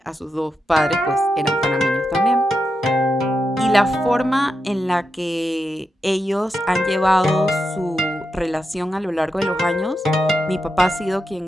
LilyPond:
<<
  \new Staff \with { instrumentName = "Guzheng" } { \time 4/4 \tempo 4 = 84 r4 f'16 g'8. bes'16 c''16 c''8 g'8 bes'8 | c''2 r2 | r4 bes'16 c''8. ees''16 f''8. f''4 | r4 bes'16 c''8. ees''16 f''8. f''4 | }
  \new Staff \with { instrumentName = "Guzheng" } { \clef bass \time 4/4 r1 | c8 g8 c'8 ees'2 r8 | r2 ees2~ | ees4 r4 ees2 | }
>>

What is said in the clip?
a sus dos padres pues eran panameños también. Y la forma en la que ellos han llevado su relación a lo largo de los años, mi papá ha sido quien